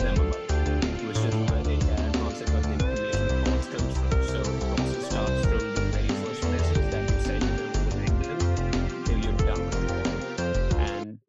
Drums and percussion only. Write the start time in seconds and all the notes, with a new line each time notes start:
0.00 closed hi-hat, shaker
0.16 kick, closed hi-hat, shaker
0.33 closed hi-hat, shaker
0.49 open hi-hat, shaker
0.66 closed hi-hat, shaker
0.82 snare, closed hi-hat, shaker
0.99 closed hi-hat
1.15 open hi-hat, shaker
1.32 closed hi-hat, shaker
1.48 kick, closed hi-hat, shaker
1.65 closed hi-hat, shaker
1.81 kick, open hi-hat, shaker
1.98 snare, closed hi-hat, shaker
2.14 snare, closed hi-hat, shaker
2.30 closed hi-hat
2.47 open hi-hat, shaker
2.63 closed hi-hat, shaker
2.80 kick, closed hi-hat, shaker
2.96 closed hi-hat, shaker
3.13 open hi-hat, shaker
3.29 closed hi-hat, shaker
3.46 snare, closed hi-hat, shaker
3.62 closed hi-hat
3.79 kick, open hi-hat, shaker
3.95 closed hi-hat, shaker
4.12 kick, closed hi-hat, shaker
4.28 closed hi-hat, shaker
4.44 open hi-hat, shaker
4.61 closed hi-hat, shaker
4.77 snare, closed hi-hat, shaker
4.94 closed hi-hat
5.11 open hi-hat, shaker
5.27 closed hi-hat, shaker
5.43 kick, closed hi-hat, shaker
5.60 closed hi-hat, shaker
5.76 open hi-hat, shaker
5.93 closed hi-hat, shaker
6.09 snare, closed hi-hat, shaker
6.26 closed hi-hat
6.42 open hi-hat, shaker
6.59 closed hi-hat, shaker
6.75 kick, closed hi-hat, shaker
6.92 closed hi-hat, shaker
7.08 kick, open hi-hat, shaker
7.25 snare, closed hi-hat, shaker
7.41 snare, closed hi-hat, shaker
7.58 closed hi-hat
7.74 open hi-hat, shaker
7.91 closed hi-hat, shaker
8.07 kick, closed hi-hat, shaker
8.24 closed hi-hat, shaker
8.40 open hi-hat, shaker
8.57 closed hi-hat, shaker
8.73 snare, closed hi-hat, shaker
8.90 closed hi-hat
9.06 kick, open hi-hat, shaker
9.23 closed hi-hat, shaker
9.39 kick, closed hi-hat, shaker
9.56 closed hi-hat, shaker
9.72 open hi-hat, shaker
9.89 closed hi-hat, shaker
10.05 snare, closed hi-hat, shaker
10.21 closed hi-hat
10.38 open hi-hat, shaker
10.54 closed hi-hat, shaker
10.71 kick, closed hi-hat, shaker
10.87 closed hi-hat, shaker